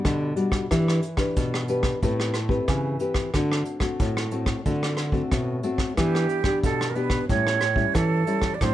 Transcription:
0.00 0.31 G3 medium
0.00 0.31 D4 medium
0.00 0.32 F#4 medium
0.05 0.67 B2 medium
0.05 0.33 D3 medium
0.05 kick medium
0.05 cross-stick medium
0.05 closed hi-hat medium
0.36 0.65 G3 medium
0.36 0.65 D4 medium
0.36 0.65 F#4 medium
0.36 closed hi-hat soft
0.52 kick medium
0.52 cross-stick medium
0.71 1.33 E3 medium
0.71 1.02 D4 medium
0.71 1.02 G4 medium
0.71 1.02 B4 medium
0.71 kick medium
0.71 cross-stick medium
0.71 closed hi-hat medium
0.88 cross-stick medium
1.02 closed hi-hat medium
1.17 1.63 D4 medium
1.17 1.63 G4 medium
1.17 1.63 B4 medium
1.17 kick medium
1.17 cross-stick medium
1.36 2.00 B2 medium
1.36 kick medium
1.36 closed hi-hat medium
1.54 cross-stick medium
1.68 1.97 D4 medium
1.68 1.97 G4 medium
1.68 1.97 B4 medium
1.68 closed hi-hat soft
1.83 kick medium
1.83 cross-stick medium
2.02 2.59 A2 loud
2.02 2.65 A3 medium
2.02 2.34 C4 medium
2.02 2.34 G4 medium
2.02 2.34 B4 medium
2.02 kick medium
2.02 closed hi-hat medium
2.20 cross-stick medium
2.34 cross-stick medium
2.34 closed hi-hat soft
2.49 2.95 C4 medium
2.49 2.95 G4 medium
2.49 2.95 B4 medium
2.49 kick medium
2.68 2.96 C#3 medium
2.68 3.31 E3 medium
2.68 kick medium
2.68 cross-stick medium
2.68 closed hi-hat medium
2.99 3.28 C4 medium
2.99 3.29 G4 medium
2.99 3.29 B4 medium
2.99 closed hi-hat soft
3.14 kick medium
3.14 cross-stick medium
3.14 closed hi-hat soft
3.34 3.97 D3 medium
3.34 3.78 A3 medium
3.34 3.79 C4 soft
3.34 3.79 F#4 medium
3.34 kick medium
3.34 cross-stick medium
3.34 closed hi-hat medium
3.52 cross-stick medium
3.65 closed hi-hat soft
3.80 4.26 A3 medium
3.80 4.26 C4 medium
3.80 4.27 F#4 medium
3.80 kick medium
3.80 cross-stick medium
3.80 closed hi-hat soft
4.00 4.63 A2 medium
4.00 kick medium
4.00 closed hi-hat medium
4.17 cross-stick medium
4.31 4.60 A3 medium
4.31 4.60 C4 medium
4.31 4.60 F#4 medium
4.31 closed hi-hat soft
4.46 kick medium
4.46 cross-stick medium
4.46 closed hi-hat soft
4.66 5.28 D3 medium
4.66 5.10 A3 soft
4.66 5.10 C4 medium
4.66 5.11 F#4 medium
4.66 kick medium
4.66 closed hi-hat medium
4.83 cross-stick medium
4.83 closed hi-hat soft
4.97 cross-stick medium
4.97 closed hi-hat soft
5.12 5.58 A3 medium
5.12 5.58 C4 medium
5.12 5.58 F#4 medium
5.12 kick medium
5.31 5.95 A2 medium
5.31 5.60 B2 medium
5.31 kick medium
5.31 cross-stick medium
5.31 closed hi-hat medium
5.63 5.92 A3 medium
5.63 5.92 C4 medium
5.63 5.92 F#4 medium
5.63 closed hi-hat soft
5.78 kick medium
5.78 cross-stick medium
5.97 6.60 E3 medium
5.97 6.42 B3 medium
5.97 6.42 D4 medium
5.97 6.59 G4 medium
5.97 6.42 G4 medium
5.97 kick medium
5.97 cross-stick medium
5.97 closed hi-hat medium
6.15 cross-stick medium
6.29 closed hi-hat medium
6.44 6.90 B3 medium
6.44 6.90 D4 medium
6.44 6.90 G4 medium
6.44 kick medium
6.44 cross-stick medium
6.63 7.26 B2 medium
6.63 6.91 A4 medium
6.63 kick medium
6.63 closed hi-hat medium
6.81 cross-stick medium
6.89 6.97 A#4 medium
6.95 7.24 B3 medium
6.95 7.24 D4 medium
6.95 7.24 G4 medium
6.95 7.29 B4 medium
6.95 closed hi-hat soft
7.10 kick medium
7.10 cross-stick medium
7.29 7.92 A2 medium
7.29 7.60 G3 medium
7.29 7.61 C#4 medium
7.29 7.61 E4 medium
7.29 7.96 C#5 medium
7.29 kick medium
7.29 closed hi-hat medium
7.47 cross-stick medium
7.61 cross-stick medium
7.61 closed hi-hat soft
7.76 8.21 G3 medium
7.76 8.22 C#4 medium
7.76 8.22 E4 medium
7.76 kick medium
7.95 8.58 E3 medium
7.95 8.56 A4 medium
7.95 kick medium
7.95 cross-stick medium
7.95 closed hi-hat medium
8.27 8.55 G3 medium
8.27 8.55 C#4 medium
8.27 8.55 E4 medium
8.27 closed hi-hat medium
8.42 kick medium
8.42 cross-stick medium
8.42 closed hi-hat soft
8.54 8.63 D5 medium
8.61 8.74 A2 medium
8.61 8.74 F#3 soft
8.61 8.74 C4 soft
8.61 8.74 D4 medium
8.61 8.74 C5 medium
8.61 kick medium
8.61 cross-stick medium
8.61 closed hi-hat medium

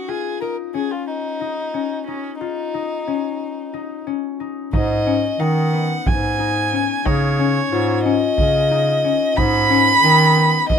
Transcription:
0.00 0.74 C#4 soft
0.00 0.41 D#4 soft
0.08 2.40 F4 medium
0.08 0.41 G#4 medium
0.41 1.41 D#4 medium
0.41 0.56 A#4 medium
0.74 1.73 C#4 medium
0.74 0.93 G#4 medium
0.92 1.06 F4 medium
1.07 2.03 D#4 medium
1.41 2.07 D#4 medium
1.74 3.07 C#4 medium
2.07 2.38 C#4 medium
2.07 2.74 D#4 medium
2.40 4.03 D#4 medium
2.40 4.93 F4 medium
2.74 3.73 D#4 medium
3.07 4.06 C#4 medium
3.74 4.40 D#4 medium
4.07 5.06 C#4 medium
4.40 4.73 D#4 soft
4.73 5.28 G#2 medium
4.73 5.39 D#4 medium
4.73 5.41 D#5 medium
4.73 frame drum medium
5.07 6.72 C#4 medium
5.39 5.95 D#3 medium
5.39 6.39 D#4 medium
5.39 6.08 F#5 medium
5.73 8.84 B3 medium
6.06 6.88 G#2 medium
6.06 7.07 G#5 medium
6.06 frame drum medium
6.39 7.05 D#4 medium
6.39 frame drum soft
6.73 7.39 C#4 medium
7.05 7.60 C#3 medium
7.05 8.71 D#4 medium
7.05 8.04 C#5 medium
7.05 frame drum medium
7.39 8.05 C#4 medium
7.71 8.26 G#2 medium
7.71 10.24 F4 medium
8.04 9.04 C#4 medium
8.04 9.38 D#5 medium
8.38 9.20 C#3 medium
8.38 frame drum medium
8.71 9.37 D#4 medium
9.04 9.70 C#4 medium
9.37 9.92 G#2 medium
9.37 10.03 D#4 medium
9.37 10.69 B5 loud
9.37 frame drum medium
9.70 10.79 C#4 medium
10.03 10.58 D#3 loud
10.03 10.79 D#4 medium
10.37 10.79 B3 medium
10.69 10.79 G#2 medium
10.69 10.79 D#5 medium
10.69 frame drum medium

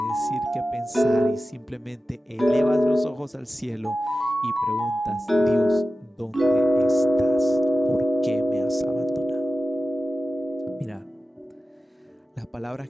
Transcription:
0.09 0.44 G#5 medium
0.46 0.80 F5 medium
0.95 1.23 B3 medium
0.95 1.23 F#4 medium
0.95 1.23 G#4 medium
0.95 1.23 A4 medium
0.95 1.24 E5 medium
2.39 2.93 B3 medium
2.39 2.94 F#4 medium
2.39 2.94 G#4 medium
2.39 2.94 A4 medium
2.39 2.48 D5 medium
2.48 2.98 D#5 medium
3.85 4.06 G#5 medium
4.07 4.20 B5 medium
4.20 4.55 C#6 medium
4.56 4.78 B5 medium
4.79 5.13 G#5 medium
5.28 5.74 A#3 medium
5.28 5.74 E4 medium
5.28 5.74 F#4 medium
5.28 5.74 G#4 medium
5.28 5.74 D#5 medium
6.34 10.66 C#4 medium
6.34 10.67 E4 medium
6.34 10.69 F#4 medium
6.40 10.71 B4 medium
6.40 10.73 D#5 medium

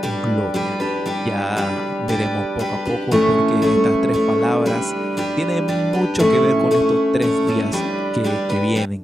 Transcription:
0.03 0.53 G3 medium
0.03 0.54 D4 medium
0.03 0.54 G4 medium
0.03 0.55 B4 medium
0.54 0.80 G3 medium
0.54 0.80 D4 medium
0.54 0.80 G4 medium
0.54 0.79 B4 medium
0.80 1.05 D4 soft
0.80 1.06 G4 soft
0.80 1.06 B4 medium
1.06 1.55 G3 medium
1.06 1.56 D4 medium
1.06 1.57 G4 medium
1.06 1.57 B4 medium
1.57 2.07 G3 medium
1.57 2.08 D4 medium
1.57 2.08 G4 medium
1.57 2.09 B4 medium
2.08 2.58 G3 medium
2.08 2.59 D4 medium
2.08 2.59 G4 medium
2.08 2.60 B4 medium
2.59 2.85 G3 medium
2.59 2.86 D4 medium
2.59 2.85 G4 medium
2.59 2.84 B4 medium
2.85 3.12 D4 soft
2.85 3.12 G4 soft
2.85 3.11 B4 soft
3.11 3.63 A2 medium
3.11 3.63 E3 medium
3.11 3.61 A3 medium
3.11 3.61 C#4 medium
3.11 3.62 E4 medium
3.11 3.63 C#5 medium
3.62 4.12 A3 medium
3.62 4.13 C#4 medium
3.62 4.14 E4 medium
3.62 4.14 C#5 medium
4.14 4.65 A3 medium
4.14 4.66 C#4 medium
4.14 4.66 E4 medium
4.14 4.66 C#5 medium
4.66 5.16 G3 medium
4.66 5.16 D4 medium
4.66 5.17 G4 medium
4.66 5.18 B4 medium
5.17 5.67 G3 medium
5.17 5.67 D4 medium
5.17 5.68 G4 medium
5.17 5.69 B4 medium
5.68 5.94 G3 medium
5.68 5.94 D4 medium
5.68 5.93 G4 medium
5.68 5.92 B4 medium
5.93 6.20 D4 soft
5.93 6.20 G4 soft
5.93 6.19 B4 soft
6.19 6.71 A2 medium
6.19 6.71 E3 medium
6.19 6.70 A3 medium
6.19 6.70 C#4 medium
6.19 6.71 E4 medium
6.19 6.71 C#5 medium
6.71 7.21 A3 medium
6.71 7.21 C#4 medium
6.71 7.22 E4 medium
6.71 7.23 C#5 medium
7.22 7.48 A3 medium
7.22 7.47 C#4 medium
7.22 7.47 E4 medium
7.22 7.46 C#5 medium
7.47 7.72 A3 soft
7.47 7.73 C#4 soft
7.47 7.73 E4 soft
7.47 7.73 C#5 soft
7.73 8.23 G3 medium
7.73 8.24 D4 medium
7.73 8.25 G4 medium
7.73 8.25 B4 medium
8.24 8.50 G3 medium
8.24 8.50 D4 medium
8.24 8.49 G4 medium
8.24 8.48 B4 medium
8.50 8.75 D4 soft
8.50 8.76 G4 soft
8.50 8.76 B4 soft
8.75 8.85 G3 medium
8.75 8.85 D4 medium
8.75 8.85 G4 medium
8.75 8.85 B4 medium

